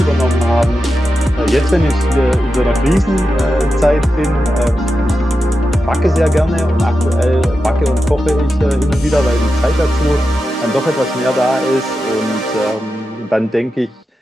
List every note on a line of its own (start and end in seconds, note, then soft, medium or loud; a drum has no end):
0.00 0.60 D#2 medium
0.00 0.60 G3 medium
0.00 0.60 A#3 medium
0.00 0.62 A#3 medium
0.00 0.64 D4 medium
0.00 0.60 D#4 medium
0.00 0.60 F4 medium
0.00 0.65 F4 loud
0.00 0.60 G4 medium
0.00 0.60 D5 medium
0.00 0.63 D5 medium
0.20 closed hi-hat medium
0.31 closed hi-hat medium
0.41 closed hi-hat medium
0.60 1.78 C2 medium
0.60 1.33 G3 medium
0.60 1.34 A#3 medium
0.60 1.67 C4 medium
0.60 1.66 D#4 medium
0.60 1.35 D#4 medium
0.60 1.66 G4 medium
0.60 1.66 A#4 medium
0.60 1.66 D5 loud
0.60 1.35 D5 medium
0.60 kick loud
0.60 closed hi-hat medium
0.84 snare medium
0.84 closed hi-hat medium
1.05 closed hi-hat medium
1.16 closed hi-hat soft
1.21 closed hi-hat medium
1.27 kick medium
1.27 closed hi-hat medium
1.36 1.66 G3 medium
1.36 1.66 A#3 medium
1.36 1.67 D4 medium
1.36 1.67 D#4 medium
1.48 snare loud
1.48 closed hi-hat medium
1.68 1.80 G3 medium
1.68 1.81 A#3 medium
1.68 1.81 D4 medium
1.68 1.81 D#4 loud
1.68 closed hi-hat medium
1.80 2.31 C2 medium
1.80 2.30 C4 medium
1.80 2.30 D#4 medium
1.80 2.30 G4 medium
1.80 2.30 A#4 medium
1.80 2.30 F5 medium
1.90 closed hi-hat medium
2.01 closed hi-hat medium
2.12 closed hi-hat medium
2.31 3.37 G#1 medium
2.31 3.04 A#3 medium
2.31 2.39 A#3 loud
2.31 3.37 A#3 medium
2.31 3.04 C4 medium
2.31 3.37 D4 medium
2.31 3.05 D4 medium
2.31 3.37 G4 medium
2.31 3.37 G#4 medium
2.31 3.37 C5 loud
2.31 3.06 G5 medium
2.31 kick loud
2.31 closed hi-hat medium
2.44 2.49 D4 medium
2.54 2.63 C4 loud
2.54 closed hi-hat medium
2.65 2.73 G4 medium
2.75 2.84 A#3 loud
2.75 closed hi-hat medium
2.86 2.90 A#3 medium
2.86 closed hi-hat soft
2.92 closed hi-hat medium
2.97 3.02 A#4 medium
2.97 kick medium
2.97 closed hi-hat medium
3.06 3.36 A#3 medium
3.06 3.37 C4 medium
3.06 3.13 D4 medium
3.06 3.37 D4 medium
3.06 3.37 G4 medium
3.18 3.27 G4 medium
3.18 closed hi-hat medium
3.29 3.34 D4 medium
3.38 4.01 G#1 medium
3.38 3.51 A#3 medium
3.38 4.01 A#3 medium
3.38 3.51 C4 medium
3.38 3.43 C4 medium
3.38 4.01 D4 medium
3.38 3.51 D4 medium
3.38 4.01 G4 medium
3.38 3.52 G4 loud
3.38 4.01 G#4 medium
3.38 4.01 C5 medium
3.38 closed hi-hat medium
3.50 3.59 G4 medium
3.61 3.69 A#3 loud
3.61 closed hi-hat medium
3.71 3.75 A#3 medium
3.71 closed hi-hat medium
3.82 3.85 A#3 medium
3.82 closed hi-hat medium
3.93 3.98 D4 medium
4.01 5.07 A#1 medium
4.01 4.74 G#3 medium
4.01 5.07 A#3 medium
4.01 4.09 A#3 loud
4.01 4.75 C4 medium
4.01 5.07 D4 medium
4.01 4.75 D4 medium
4.01 5.07 F4 medium
4.01 4.76 F4 medium
4.01 5.07 G#4 medium
4.01 kick loud
4.01 closed hi-hat medium
4.14 4.20 D4 medium
4.24 4.33 C4 loud
4.24 closed hi-hat medium
4.35 4.44 G#4 medium
4.46 4.54 A#3 loud
4.46 closed hi-hat medium
4.56 4.60 A#3 medium
4.56 closed hi-hat soft
4.62 closed hi-hat medium
4.67 4.73 C5 medium
4.67 kick medium
4.67 closed hi-hat medium
4.77 5.06 G#3 medium
4.77 5.07 C4 medium
4.77 4.83 D4 medium
4.77 5.07 D4 medium
4.77 5.07 F4 medium
4.88 4.97 G#4 medium
4.88 closed hi-hat medium
4.99 5.05 D4 medium
5.08 5.71 A#1 medium
5.08 5.21 G#3 medium
5.08 5.71 A#3 medium
5.08 5.21 C4 medium
5.08 5.13 C4 medium
5.08 5.71 D4 medium
5.08 5.21 D4 medium
5.08 5.71 F4 medium
5.08 5.22 F4 loud
5.08 5.71 G#4 medium
5.08 5.71 C5 medium
5.08 closed hi-hat medium
5.20 5.29 G#4 medium
5.31 5.39 A#3 loud
5.31 closed hi-hat medium
5.41 5.45 A#3 medium
5.41 closed hi-hat medium
5.52 5.55 A#3 medium
5.52 closed hi-hat medium
5.63 5.68 D4 medium
5.71 6.78 D#2 medium
5.71 6.44 G3 medium
5.71 6.45 A#3 medium
5.71 5.79 A#3 loud
5.71 6.77 A#3 medium
5.71 6.77 F4 medium
5.71 6.46 F4 medium
5.71 6.77 G4 medium
5.71 6.77 D5 loud
5.71 6.46 D5 medium
5.71 kick loud
5.71 closed hi-hat medium
5.84 5.90 D#4 medium
5.94 6.03 D4 loud
5.94 closed hi-hat medium
6.05 6.14 G4 medium
6.16 6.25 A#3 loud
6.16 closed hi-hat medium
6.26 6.30 A#3 medium
6.26 closed hi-hat soft
6.32 closed hi-hat medium
6.37 6.43 D5 medium
6.37 kick medium
6.37 closed hi-hat medium
6.47 6.77 G3 medium
6.47 6.77 A#3 medium
6.47 6.77 D4 medium
6.47 6.53 D#4 medium
6.47 6.78 F4 medium
6.58 6.67 G4 medium
6.58 closed hi-hat medium
6.69 6.75 D#4 medium
6.79 7.41 D#2 medium
6.79 6.91 G3 medium
6.79 6.91 A#3 medium
6.79 7.41 A#3 medium
6.79 6.83 D4 medium
6.79 6.92 D4 medium
6.79 7.41 D#4 medium
6.79 7.41 F4 medium
6.79 6.92 F4 loud
6.79 7.41 G4 medium
6.79 7.41 D5 medium
6.79 closed hi-hat medium
6.90 6.99 G4 medium
7.01 7.10 A#3 loud
7.01 closed hi-hat medium
7.12 7.15 A#3 medium
7.12 closed hi-hat medium
7.22 7.26 A#3 medium
7.22 closed hi-hat medium
7.33 7.39 D#4 medium
7.41 8.58 C2 medium
7.41 8.14 G3 medium
7.41 8.15 A#3 medium
7.41 7.49 A#3 loud
7.41 8.47 C4 medium
7.41 8.47 G4 medium
7.41 8.47 A#4 medium
7.41 8.47 D5 loud
7.41 8.16 D5 medium
7.41 kick loud
7.41 closed hi-hat medium
7.45 8.16 D#4 medium
7.54 7.60 D4 medium
7.65 7.74 C4 loud
7.65 closed hi-hat medium
7.75 7.84 G4 medium
7.86 7.95 A#3 loud
7.86 closed hi-hat medium
7.97 8.00 A#3 medium
7.97 closed hi-hat soft
8.02 closed hi-hat medium
8.07 8.13 C5 medium
8.07 kick medium
8.07 closed hi-hat medium
8.17 8.47 G3 medium
8.17 8.47 A#3 medium
8.17 8.24 D4 medium
8.17 8.48 D4 medium
8.17 8.48 D#4 medium
8.29 8.37 G4 medium
8.29 closed hi-hat medium
8.39 8.45 D4 medium
8.50 8.53 D#4 loud
8.50 closed hi-hat medium
8.60 8.92 C2 medium
8.60 8.88 G3 medium
8.60 8.90 A#3 medium
8.60 8.91 C4 medium
8.60 8.90 D4 medium
8.60 8.91 D#4 medium
8.60 8.91 G4 medium
8.60 8.64 A#4 medium
8.60 8.91 A#4 medium
8.60 8.92 F5 medium
8.71 8.75 A#4 medium
8.71 closed hi-hat medium
8.82 8.85 D4 medium
8.82 closed hi-hat medium
8.90 10.37 C2 medium
8.90 12.67 G3 medium
8.90 12.69 A#3 medium
8.90 9.32 A#3 medium
8.90 12.70 C4 medium
8.90 12.69 D#4 medium
8.90 12.69 G4 medium
8.90 12.69 A#4 medium
8.90 12.70 D5 medium
8.90 12.71 D5 medium
8.90 kick loud
8.90 crash medium
8.96 12.73 D#4 medium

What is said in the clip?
übernommen haben. Äh, jetzt, wenn ich in so einer Krisenzeit bin, äh, ich, ich backe sehr gerne und aktuell backe und koche ich äh, hin und wieder, weil die Zeit dazu dann doch etwas mehr da ist. Und ähm, dann denke ich,